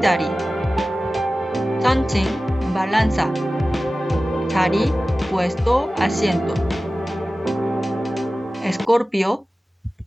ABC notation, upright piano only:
X:1
M:4/4
L:1/8
Q:"Swing 16ths" 1/4=81
K:F
V:1 name="Upright piano"
[cg]2 [ca] [cg]4 z | z8 | z8 |]
V:2 name="Upright piano" clef=bass
[F,,E,A,]2 z2 [A,,G,C]3 z | [D,F,C]3 [E,,E,B,]4 z | [F,,E,A,] z3 [A,,G,C]4 |]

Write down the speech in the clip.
자리. 천칭, balanza. 자리, puesto, asiento. Escorpio,